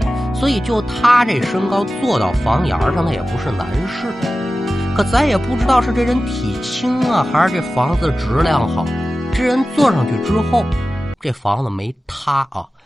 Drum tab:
HH |xxxxxx|xxxxxx|xxxxxx|xxxxxx|
SD |---o--|---o--|---o--|---o--|
BD |o----o|o-o--o|o----o|o-o--o|